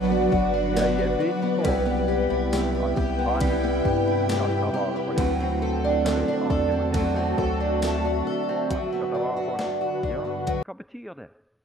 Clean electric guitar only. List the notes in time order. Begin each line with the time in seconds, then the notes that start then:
Already playing: D3 F#3 B3 D4
1.63 C3 G3 B3 E4
2.51 C3 G3
2.55 B3 E4
3.38 C3
3.43 G3
3.47 B3 E4
5.16 D3 A3 C4 F#4
6.05 D3 A3 C4
6.10 F#4
6.91 D3
6.96 A3 C4
7.03 F#4